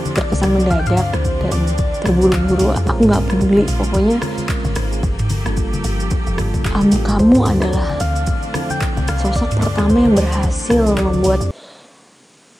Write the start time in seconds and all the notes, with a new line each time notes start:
Already playing: D3 E3 F3 C4 D4 E4 G4 A4 C5
0.05 high conga, shaker
0.16 D5, kick, clap, shaker
0.32 C2, high conga, shaker
0.43 C2, cross-stick, open hi-hat, shaker
0.60 shaker
0.71 D2 F5, kick, low conga, shaker
0.79 G5
0.86 F5, mid tom, shaker
0.97 open hi-hat, high conga, shaker
1.12 D2 F3 C4 D4 E4 G4 C5, cross-stick, shaker
1.25 kick, shaker
1.41 high conga
1.52 D2 D5, open hi-hat, shaker
1.67 shaker
1.78 D5, kick, low conga, shaker
1.94 shaker
2.05 C2 F3 C4 D4 E4 C5, cross-stick, open hi-hat, high conga, shaker
2.21 high conga, shaker
2.33 D2 F5, kick, clap, shaker
2.48 high conga, shaker
2.59 C2 F3 C4 D4 E4 A4, open hi-hat, shaker
2.75 F2, shaker
2.85 A#1 C#3 G#3 A#3 C4 C#4 F4 A#4, kick, low conga, shaker
3.02 mid tom, shaker
3.13 A#1, open hi-hat, high conga, shaker
3.28 G#3 C4 C#4 F4 A#4, cross-stick, shaker
3.41 kick, shaker
3.57 high conga
3.68 A#1, open hi-hat, shaker
3.84 shaker
3.94 kick, low conga, shaker
4.10 shaker
4.20 G#3 C4 C#4 F4 A#4, cross-stick, open hi-hat, high conga, shaker
4.38 high conga, shaker
4.49 kick, clap, shaker
4.65 G#1 F4 C#5, high conga, shaker
4.76 G#1 D#4 C5, cross-stick, open hi-hat, shaker
4.92 C4 G#4, shaker
5.03 G1 F3 G4 A4, kick, low conga, shaker
5.19 mid tom, shaker
5.30 open hi-hat, high conga, shaker
5.44 G1 G3 A#3 D4 F4 A4, cross-stick, shaker
5.57 kick, shaker
5.73 high conga, shaker
5.84 G1, open hi-hat, shaker
6.00 shaker
6.11 kick, low conga, shaker
6.27 F1, shaker
6.37 G1 G3 A#3 D4 F4 A4, cross-stick, mid tom, open hi-hat, high conga, shaker
6.54 kick, high conga, shaker
6.65 F1, kick, clap, shaker
6.81 high conga, shaker
6.91 A1 G3 A#3 D4 F4 G4, open hi-hat, shaker
7.08 G1, shaker
7.18 D2 D3 F3 A3 C4 D4 E4 A4 C5, kick, low conga, shaker
7.35 mid tom, shaker
7.46 D2, open hi-hat, high conga, shaker
7.61 E3 F3 C4 D4 A4 D5, cross-stick, shaker
7.73 kick, shaker
7.89 high conga
8.00 D2 F5, open hi-hat, shaker
8.16 shaker
8.27 kick, low conga, shaker
8.42 shaker
8.53 F3 C4 D4 E4 A4, cross-stick, open hi-hat, high conga, shaker
8.70 G5, high conga, shaker
8.81 kick, clap, shaker
8.97 C2, high conga, shaker
9.08 C2 F5, cross-stick, open hi-hat, shaker
9.25 shaker
9.35 D2 D5, kick, low conga, shaker
9.51 mid tom, shaker
9.62 D5, open hi-hat, high conga, shaker
9.77 D2 F3 C4 D4 E4 A4, cross-stick, shaker
9.90 C5, kick, shaker
10.05 high conga
10.16 D2, open hi-hat, shaker
10.32 shaker
10.43 kick, low conga, shaker
10.59 shaker
10.69 C2 F3 C4 D4 E4 A4, cross-stick, open hi-hat, high conga, shaker
10.86 high conga, shaker
10.98 D2 D5, kick, clap, shaker
11.13 high conga, shaker
11.23 C2 F3 C4 D4 E4 G4, open hi-hat, shaker
11.40 F2, shaker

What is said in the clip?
terkesan mendadak dan terburu-buru. Aku nggak peduli. Pokoknya kamu adalah sosok pertama yang berhasil membuat